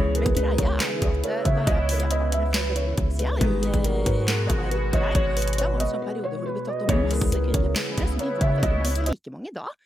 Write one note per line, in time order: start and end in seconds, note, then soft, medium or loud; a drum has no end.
0.00 0.12 C#2 loud
0.00 0.25 C#2 loud
0.00 0.12 B2 medium
0.00 3.38 C#3 medium
0.00 0.12 E3 loud
0.00 3.35 G#3 medium
0.00 3.36 B3 medium
0.00 3.38 B3 medium
0.00 3.37 C#4 medium
0.00 3.38 E4 medium
0.00 3.38 G#4 medium
0.00 0.12 C#5 loud
0.15 0.33 A#4 medium
0.15 0.35 B4 medium
0.15 closed hi-hat medium
0.26 0.36 C#2 loud
0.26 kick loud
0.26 closed hi-hat medium
0.36 0.58 C#2 loud
0.36 0.77 A#4 medium
0.36 0.55 B4 loud
0.36 closed hi-hat medium
0.58 0.79 C#2 loud
0.58 0.77 C#5 medium
0.58 kick loud
0.58 closed hi-hat medium
0.80 1.21 G#4 loud
0.80 1.21 B4 medium
0.80 snare loud
0.80 clap medium
0.80 closed hi-hat medium
1.02 1.23 C#2 loud
1.02 kick loud
1.02 closed hi-hat medium
1.24 1.45 B4 medium
1.24 1.42 C#5 medium
1.24 closed hi-hat medium
1.45 1.66 C#3 loud
1.45 1.66 C#5 medium
1.45 1.64 E5 medium
1.45 kick loud
1.45 closed hi-hat medium
1.67 2.94 C#2 loud
1.67 2.08 C#5 loud
1.67 1.85 D#5 loud
1.67 kick loud
1.67 closed hi-hat medium
1.89 2.07 C#5 medium
1.89 closed hi-hat medium
1.89 open hi-hat medium
2.00 closed hi-hat medium
2.11 2.94 B4 medium
2.11 2.29 D#5 medium
2.11 closed hi-hat medium
2.32 2.51 E5 medium
2.32 closed hi-hat medium
2.54 2.73 B4 medium
2.54 snare loud
2.54 clap medium
2.54 closed hi-hat medium
2.76 3.17 C#5 medium
2.76 closed hi-hat medium
2.98 3.39 C#2 loud
2.98 kick loud
2.98 closed hi-hat medium
3.19 3.38 B4 medium
3.19 closed hi-hat medium
3.38 3.72 G#1 loud
3.38 3.59 B1 loud
3.38 3.59 G#2 medium
3.38 6.85 B2 medium
3.38 3.59 D#3 loud
3.38 6.83 G#3 medium
3.38 6.85 G#3 medium
3.38 6.84 B3 medium
3.38 6.85 D#4 medium
3.38 6.85 F#4 medium
3.38 3.59 B4 loud
3.38 kick loud
3.38 closed hi-hat medium
3.43 6.86 F#4 medium
3.43 6.87 G#4 medium
3.62 3.81 G#4 medium
3.62 3.83 B4 medium
3.62 closed hi-hat medium
3.74 3.84 G#1 loud
3.74 kick loud
3.74 closed hi-hat medium
3.84 4.05 G#1 loud
3.84 4.25 A#4 medium
3.84 4.03 A#4 medium
3.84 closed hi-hat medium
4.06 4.48 G#2 loud
4.06 4.25 B4 medium
4.06 kick loud
4.06 closed hi-hat medium
4.28 4.69 G#4 medium
4.28 4.69 A#4 medium
4.28 snare loud
4.28 clap medium
4.28 closed hi-hat medium
4.50 4.91 G#1 loud
4.50 kick loud
4.50 closed hi-hat medium
4.71 4.90 B4 medium
4.71 4.92 B4 medium
4.71 closed hi-hat medium
4.93 5.14 G#1 loud
4.93 5.14 C#5 loud
4.93 5.12 D#5 medium
4.93 kick loud
4.93 closed hi-hat medium
5.15 5.88 G#1 loud
5.15 5.33 C#5 loud
5.15 5.56 C#5 loud
5.15 kick loud
5.15 closed hi-hat medium
5.36 5.55 B4 medium
5.36 closed hi-hat medium
5.36 open hi-hat medium
5.42 closed hi-hat medium
5.48 closed hi-hat medium
5.53 closed hi-hat medium
5.58 6.20 B4 medium
5.58 5.77 C#5 medium
5.58 closed hi-hat medium
5.80 5.98 D#5 medium
5.80 closed hi-hat medium
6.02 6.20 B4 medium
6.24 6.42 C#5 medium
6.24 6.44 C#5 medium
6.45 6.66 B4 medium
6.45 6.86 B4 medium
6.67 6.88 D#5 medium
6.86 7.07 C#2 medium
6.86 7.20 C#2 loud
6.86 7.07 B2 loud
6.86 9.13 C#3 medium
6.86 7.07 E3 loud
6.86 9.13 G#3 medium
6.86 9.13 B3 medium
6.86 9.13 C#4 medium
6.86 9.13 E4 medium
6.86 7.07 C#5 loud
6.86 kick loud
6.86 closed hi-hat medium
6.90 9.13 E4 medium
6.90 9.13 G#4 medium
7.10 7.29 A#4 medium
7.10 7.31 B4 medium
7.10 closed hi-hat medium
7.21 7.32 C#2 loud
7.21 kick loud
7.21 closed hi-hat medium
7.32 7.53 C#2 loud
7.32 7.73 A#4 medium
7.32 7.51 B4 medium
7.32 closed hi-hat medium
7.54 7.75 C#2 loud
7.54 7.73 C#5 medium
7.54 kick loud
7.54 closed hi-hat medium
7.76 8.17 G#4 medium
7.76 8.17 B4 medium
7.76 snare loud
7.76 clap medium
7.76 closed hi-hat medium
7.98 8.18 C#2 loud
7.98 kick loud
7.98 closed hi-hat medium
8.19 8.40 B4 medium
8.19 8.38 C#5 medium
8.19 closed hi-hat medium
8.41 8.62 C#3 loud
8.41 8.62 C#5 medium
8.41 8.59 E5 medium
8.41 kick loud
8.41 closed hi-hat medium
8.62 9.13 C#2 loud
8.62 9.04 C#5 loud
8.62 8.81 D#5 loud
8.62 kick loud
8.62 closed hi-hat medium
8.85 9.03 C#5 medium
8.85 closed hi-hat medium
8.85 open hi-hat medium
8.95 closed hi-hat medium
9.06 9.13 B4 loud
9.06 9.13 D#5 medium
9.06 closed hi-hat medium